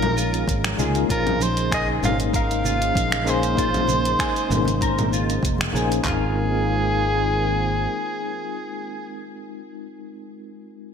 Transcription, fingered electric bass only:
Already playing: A#1
0.48 G#1
0.79 C#2
1.09 A#1
2.03 G#1
2.95 A#1
4.50 G#1
5.43 F1
5.74 A#1
6.05 G#1

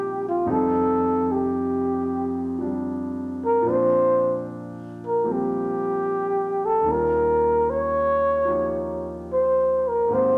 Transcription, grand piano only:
Already playing: C2 G2 A#2 D#3 F3 A#3 C4 D4 D#4 F4 G4
0.46 F2 F3 G3 C4 D#4
2.58 F3 G3 D4
3.62 A#2 F3 C4
3.67 D4
5.23 F3 G3 A#3 C4
6.81 D#2 D#3
6.86 G3 C#4
6.91 F4
8.45 F3 A#3 D#4 G4
10.08 G#2 D#3 A#3 C4
10.13 G4

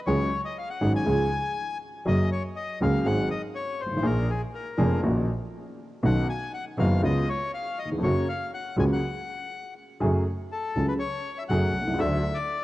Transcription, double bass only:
0.07 C#2
0.81 G#1
1.06 C#2
2.06 F#1
2.81 C#2
3.05 G#1
3.82 G#1
4.06 A#1
4.79 F1
5.04 A#1
6.04 B1
6.78 F#1
7.03 C#2
8.03 F#1
8.77 C#2
10.02 F#1
10.75 C#2
11.50 F#1
11.74 C2
12.00 D2

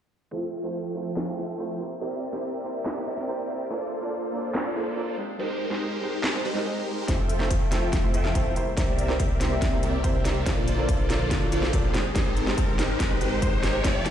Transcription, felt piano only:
0.31 A3 C4 E4 F4 C5
0.63 A3 C4 E4 F4 C5
0.95 A3 C4 E4 F4 C5
1.26 A3 C4 E4 F4 C5
1.58 A3 C4 E4 F4 C5
1.79 A#3 C4 E4 G4 C5
2.00 A#3 C4 E4 G4 C5
2.32 A#3 C4 E4 G4 C5
2.64 A#3 C4 E4 G4 C5
2.95 A#3 C4 E4 G4 C5
3.27 A#3 C4 E4 G4 C5
3.48 A#3 C4 E4 G4 C5
3.69 A#3 D4 F4 A4 D5
4.01 A#3 D4 F4 A4 D5
4.33 A#3 D4 F4 A4 D5
4.64 A#3 D4 F4 A4 D5
4.96 A#3 D4 F4 A4 D5
5.17 G#3 C4 D#4 G4 C5
5.38 G#3 C4 D#4 G4 C5
5.70 G#3 C4 D#4 G4 C5
6.02 G#3 C4 D#4 G4 C5
6.33 G#3 C4 D#4 G4 C5
6.54 G#3 C4 D#4 G4 D#5
6.65 G#3 C4 D#4 G4 D#5
7.07 A3 C4 E4 F4 C5
7.39 A3 C4 E4 F4 C5
7.71 A3 C4 E4 F4 C5
8.02 A3 C4 E4 F4 C5
8.34 A3 C4 E4 F4 C5
8.55 A#3 C4 E4 G4 C5
8.76 A#3 C4 E4 G4 C5
9.08 A#3 C4 E4 G4 C5
9.40 A#3 C4 E4 G4 C5
9.71 A#3 C4 E4 G4 C5
10.03 A#3 C4 E4 G4 C5
10.24 A#3 C4 E4 G4 C5
10.45 A#3 D4 F4 A4 D5
10.77 A#3 D4 F4 A4 D5
11.09 A#3 D4 F4 A4 D5
11.40 A#3 D4 F4 A4 D5
11.72 A#3 D4 F4 A4 D5
11.93 G#3 C4 D#4 G4 C5
12.14 G#3 C4 D#4 G4 C5
12.46 G#3 C4 D#4 G4 C5
12.78 G#3 C4 D#4 G4 C5
13.10 G#3 C4 D#4 G4 C5
13.41 G#3 C4 D#4 G4 C5
13.62 G#3 C4 D#4 G4 C5
13.83 A3 C4 E4 F4 C5

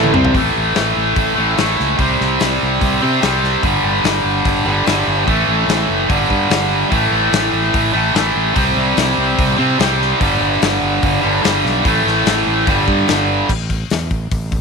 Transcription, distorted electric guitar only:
Already playing: A2 E3 A3
0.13 C3 G3 C4
0.33 A2 E3 A3
1.35 A2 E3 A3
1.55 A2 E3
1.59 A3
1.97 C3 G3
2.01 C4
3.01 C3 G3 C4
3.21 C3 G3 C4
3.63 G2 D3
3.67 G3
4.65 D3 G3
4.69 G2
4.85 G2 D3
4.89 G3
5.25 A2 E3 A3
6.07 G2 D3
6.11 G3
6.90 A2 E3
6.94 A3
7.93 A2 E3 A3
8.14 A2 E3 A3
8.54 C3 G3
8.58 C4
9.57 C3 G3 C4
9.78 C3 G3
9.83 C4
10.19 G2 D3
10.24 G3
11.21 G2 D3 G3
11.42 G2 D3 G3
11.83 A2 E3
11.88 A3
12.65 G2 D3
12.70 G3

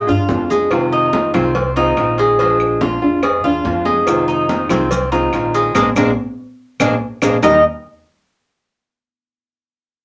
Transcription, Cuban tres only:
0.09 F4
0.50 G#3
0.92 D#4
1.34 C4
1.77 D#4
2.19 G#3
2.40 G#3
2.81 F4
3.23 G#3
3.44 F4
3.85 G#3
4.28 D#4
4.70 C4
5.12 D#4
5.55 G#3
5.75 G#3 A#3 D4
5.96 G#3 A#3 D4
6.80 G#3 A#3 D4
7.22 G#3 A#3 D4
7.43 D#4 A#4 D#5

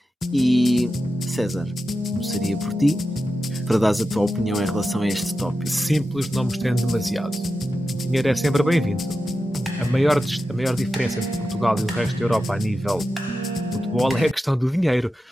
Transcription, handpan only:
0.21 F3
0.39 G#3
0.78 F3
0.94 C3
1.05 F3
1.88 G#3
2.16 A#3
2.43 F3
2.61 G#3
2.99 F3
3.16 C3
3.27 F3
4.11 G#3
4.38 A#3
4.66 F3
4.83 G3
5.22 F3
5.39 C3
5.50 F3
6.34 G3
6.61 A#3
6.89 F3
7.06 G3
7.45 F3
7.61 C3
7.73 F3
8.28 A#3
8.45 D#3
8.56 C4
8.84 F3
8.99 G3
9.10 F3
9.27 G3
9.66 F3
9.83 C3
9.94 F3
10.77 G3
11.06 A#3
11.33 F3
11.50 G3
11.89 F3
12.05 C3
12.16 F3
13.00 G3
13.28 A#3
13.56 F3
13.72 G#3
14.11 F3
14.28 C3

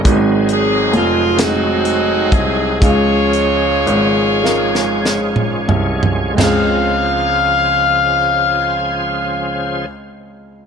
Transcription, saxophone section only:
0.52 G#4
0.96 F4
1.40 C4 D#4 F#4
2.34 G#4
2.83 F4 G#4 C#5
6.39 F5

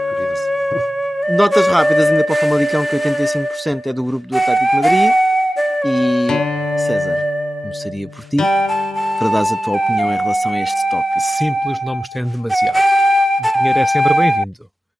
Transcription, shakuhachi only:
Already playing: C#5
1.23 D5
1.51 C#5
1.77 D5
2.28 D5
4.33 F#5
4.57 G5
4.82 F#5
5.56 D5
5.82 C#5
6.32 D5
8.41 G5
8.69 A5
8.95 A5
9.74 G5
9.99 F#5
10.49 F#5
10.64 G5
12.50 G5
12.54 F#5
12.74 G5
13.43 A5
13.50 A5
13.54 G5

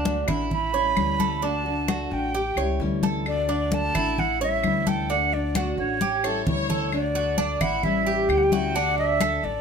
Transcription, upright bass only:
Already playing: D2
0.28 A1
0.97 D2
2.11 A1
2.56 C#2
2.80 D2
3.95 A1
4.63 D2
5.77 A1
6.46 D2
7.61 A1
8.29 D2
9.43 A1

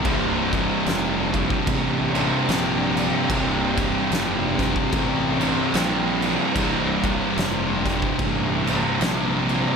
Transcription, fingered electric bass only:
0.05 C1
0.86 F1
1.68 A1
2.48 A#1
3.30 C1
4.10 F1
4.93 A1
5.73 A#1
6.56 C1
7.37 F1
8.20 A1
9.01 A#1

